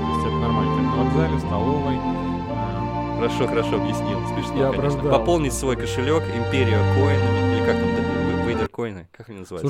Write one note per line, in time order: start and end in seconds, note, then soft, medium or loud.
0.00 1.42 D#2 medium
0.00 0.48 A#3 soft
0.00 0.48 G4 medium
0.00 0.44 A4 soft
0.00 0.93 C6 medium
0.46 1.45 C4 soft
0.46 1.45 G4 soft
0.46 0.95 A4 soft
0.95 1.45 G4 soft
0.95 1.47 A#5 medium
1.44 2.52 F1 soft
1.44 2.52 F2 soft
1.44 2.50 C4 soft
1.44 1.94 F4 soft
1.44 2.49 A4 soft
1.44 2.51 A5 medium
1.96 2.50 F4 soft
2.51 5.53 A#1 soft
2.51 5.53 A#2 soft
2.51 5.57 D4 soft
2.51 5.52 F4 soft
2.51 5.57 D5 soft
2.51 3.60 A5 medium
3.61 5.25 A#5 soft
4.69 5.78 F4 soft
5.77 7.58 G1 soft
5.77 7.57 G2 soft
5.77 8.55 A#4 medium
5.77 8.48 D5 soft
5.77 8.48 G5 soft
5.77 8.49 A#5 soft
6.70 7.13 D4 soft
7.17 7.62 C4 soft
7.60 8.52 F1 soft
7.60 8.52 F2 soft
7.60 8.07 A#3 medium
8.06 8.52 D4 soft
8.51 8.66 D#2 soft
8.51 8.66 C4 soft
8.51 8.66 A4 medium
8.51 8.66 D5 soft
8.51 8.66 G5 soft
8.51 8.66 A#5 soft